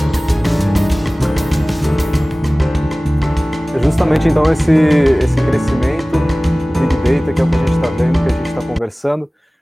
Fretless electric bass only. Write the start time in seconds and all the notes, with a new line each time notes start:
0.28 A1
0.59 G2
1.20 C2
1.37 muted fretless electric bass stroke
1.52 D2
1.82 D2
1.99 muted fretless electric bass stroke
2.14 D2
2.42 D2
2.75 D2
3.05 D2
3.83 A1
4.14 A1
4.45 muted fretless electric bass stroke
4.60 E2
4.91 E2
5.21 B1
5.53 A2
6.14 D2
6.44 E2
6.60 muted fretless electric bass stroke
6.75 E2
7.06 E2
7.21 muted fretless electric bass stroke
7.37 E2
7.68 E2
7.84 muted fretless electric bass stroke
7.99 E2